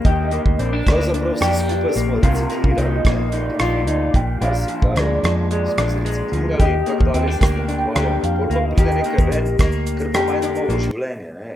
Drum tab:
HH |x-x-x-x-x-x-x-x-|x-x-x-x-x-x-x-x-|x-x-x-x-x-x-x-x-|x-x-x-x-x-x-x-x-|
SH |----------------|----------------|----------------|----------------|
SD |------r---r-----|------r---r-----|----r-r---r-----|------r---r-----|
BD |o--o--o---------|o--o--o-------o-|---o------------|o--o--o---------|

HH |x-x-x-x-x-x-x-x-|
SH |xxxxxxxxxxxxxxxx|
SD |------r---r-----|
BD |o--o--o---------|